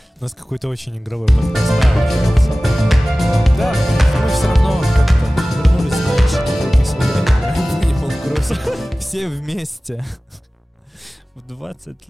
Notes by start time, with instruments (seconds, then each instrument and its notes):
1.28 picked electric bass D2, synth arpeggio sound C3, tine electric piano F3 C4 D4 A4, string section C5 A5 D6, kick, closed hi-hat, tambourine, shaker
1.41 synth arpeggio sound D3, closed hi-hat, high conga, shaker
1.54 picked electric bass A1, synth arpeggio sound F3, clean electric guitar F4 A4 C5 D5, open hi-hat, tambourine, shaker
1.69 picked electric bass A1, synth arpeggio sound A3, violin section C5, open hi-hat, tambourine, shaker
1.83 picked electric bass D2, synth arpeggio sound C3, kick, clap, closed hi-hat, tambourine, shaker
1.95 synth arpeggio sound D3, clean electric guitar F4 A4 C5 F5, violin section D5, closed hi-hat, low conga
2.09 picked electric bass A1, tine electric piano F3 C4 D4 A4, synth arpeggio sound F3, violin section D5, open hi-hat, tambourine, shaker
2.23 picked electric bass A1, synth arpeggio sound A3, closed hi-hat, tambourine, shaker
2.36 picked electric bass D2, synth arpeggio sound C3, muted clean electric guitar stroke, kick, closed hi-hat, tambourine, shaker
2.50 synth arpeggio sound D3, muted clean electric guitar stroke, closed hi-hat, shaker
2.63 picked electric bass A1, synth arpeggio sound F3, clean electric guitar F4 A4 C5 D5, open hi-hat, tambourine, low conga, shaker
2.78 picked electric bass A1, synth arpeggio sound A3, closed hi-hat, tambourine, shaker
2.92 picked electric bass D2, synth arpeggio sound C3, kick, clap, closed hi-hat, tambourine, shaker
3.06 synth arpeggio sound D3, violin section F5, closed hi-hat, shaker
3.19 picked electric bass A1, tine electric piano F3 C4 D4 B4, synth arpeggio sound F3, violin section F5, open hi-hat, tambourine, high conga, shaker
3.32 picked electric bass A1, synth arpeggio sound A3, muted clean electric guitar stroke, closed hi-hat, tambourine, shaker
3.46 picked electric bass D2, synth arpeggio sound C3, tine electric piano F3 C4 D4 C5, kick, closed hi-hat, tambourine, shaker
3.60 synth arpeggio sound D3, violin section D5, closed hi-hat, high conga, shaker
3.73 picked electric bass A1, synth arpeggio sound F3, clean electric guitar F4 A4 C5 F5, open hi-hat, tambourine, shaker
3.87 picked electric bass A1, synth arpeggio sound A3, violin section D5, open hi-hat, tambourine, shaker
4.01 picked electric bass D2, synth arpeggio sound C3, kick, clap, closed hi-hat, tambourine, shaker
4.14 synth arpeggio sound D3, clean electric guitar F4 A4 C5 D5, violin section A4, clap, closed hi-hat, low conga, shaker
4.27 picked electric bass A1, tine electric piano F3 C4 D4 C5, synth arpeggio sound F3, open hi-hat, tambourine, shaker
4.42 picked electric bass A1, synth arpeggio sound A3, closed hi-hat, tambourine, shaker
4.55 picked electric bass D2, synth arpeggio sound C3, muted clean electric guitar stroke, kick, closed hi-hat, tambourine, shaker
4.68 synth arpeggio sound D3, muted clean electric guitar stroke, open hi-hat, shaker
4.82 picked electric bass A1, synth arpeggio sound F3, clean electric guitar F4 A4 C5 F5, open hi-hat, tambourine, shaker
4.96 picked electric bass A1, synth arpeggio sound A3, kick, closed hi-hat, tambourine, shaker
5.09 picked electric bass D2, synth arpeggio sound C3, kick, clap, closed hi-hat, tambourine, shaker
5.24 synth arpeggio sound D3, closed hi-hat, shaker
5.36 picked electric bass G2, synth arpeggio sound E3, clean electric guitar F4 A4 B4 E5, string section B4 E6, open hi-hat, tambourine, high conga, shaker
5.51 picked electric bass G2, synth arpeggio sound F3, closed hi-hat, tambourine, shaker
5.64 picked electric bass G1, synth arpeggio sound B2, tine electric piano F3 B3 A4 E5, kick, closed hi-hat, tambourine, shaker
5.79 synth arpeggio sound D3, closed hi-hat, high conga, shaker
5.91 picked electric bass G2, synth arpeggio sound E3, clean electric guitar F4 A4 B4 G5, open hi-hat, tambourine, shaker
6.05 picked electric bass G2, synth arpeggio sound F3, violin section B4, open hi-hat, tambourine, shaker
6.19 picked electric bass G1, synth arpeggio sound B2, kick, clap, tambourine, shaker
6.32 synth arpeggio sound D3, clean electric guitar F4 A4 B4 E5, violin section D5, closed hi-hat, low conga
6.46 picked electric bass G2, synth arpeggio sound E3, tine electric piano F3 B3 A4 E5, violin section D5, open hi-hat, tambourine, shaker
6.60 picked electric bass G2, synth arpeggio sound F3, closed hi-hat, tambourine, shaker
6.73 picked electric bass G1, synth arpeggio sound B2, muted clean electric guitar stroke, kick, closed hi-hat, tambourine, shaker
6.87 synth arpeggio sound D3, muted clean electric guitar stroke, closed hi-hat, shaker
7.00 picked electric bass G2, synth arpeggio sound E3, clean electric guitar F4 A4 B4 E5, open hi-hat, tambourine, low conga, shaker
7.14 picked electric bass G2, synth arpeggio sound F3, closed hi-hat, tambourine, shaker
7.28 picked electric bass G1, synth arpeggio sound B2, kick, clap, closed hi-hat, tambourine, shaker
7.42 synth arpeggio sound D3, violin section F5, closed hi-hat, shaker
7.55 picked electric bass G2, synth arpeggio sound E3, tine electric piano F3 B3 E4 B4, violin section F5, open hi-hat, tambourine, high conga, shaker
7.68 picked electric bass G2, synth arpeggio sound F3, muted clean electric guitar stroke, closed hi-hat, tambourine, shaker
7.82 picked electric bass C2, synth arpeggio sound C3, tine electric piano G3 C4 E4 D5, string section C5 G5, kick, closed hi-hat, tambourine, shaker
7.96 synth arpeggio sound E3, closed hi-hat, high conga, shaker
8.09 picked electric bass C3, synth arpeggio sound G3, clean electric guitar G4 A4 C5 E5, open hi-hat, tambourine, shaker
8.24 picked electric bass C3, synth arpeggio sound A3, open hi-hat, tambourine, shaker
8.37 picked electric bass C2, synth arpeggio sound C3, kick, clap, tambourine, shaker
8.50 synth arpeggio sound E3, clean electric guitar G4 A4 C5 E5, clap, closed hi-hat, low conga, shaker
8.64 picked electric bass C3, tine electric piano G3 C4 E4 D5, synth arpeggio sound G3, open hi-hat, tambourine, shaker
8.78 picked electric bass C3, synth arpeggio sound A3, violin section D5, closed hi-hat, tambourine, shaker
8.91 picked electric bass C2, synth arpeggio sound C3, violin section D5, muted clean electric guitar stroke, kick, closed hi-hat, tambourine, shaker
9.05 synth arpeggio sound E3, muted clean electric guitar stroke, open hi-hat, shaker
9.18 picked electric bass C3, synth arpeggio sound C3, clean electric guitar G4 A4 C5 E5, violin section A4, open hi-hat, tambourine, shaker
9.32 picked electric bass C3, synth arpeggio sound E3, tine electric piano G3 C4 E4 A4, kick, closed hi-hat, tambourine, shaker
9.46 picked electric bass C2, synth arpeggio sound G3, kick, clap, closed hi-hat, tambourine, shaker
9.60 synth arpeggio sound A3, closed hi-hat, shaker
9.73 picked electric bass C3, synth arpeggio sound C3, open hi-hat, tambourine, high conga, shaker
9.87 picked electric bass C3, synth arpeggio sound C3, muted clean electric guitar stroke, closed hi-hat, tambourine, shaker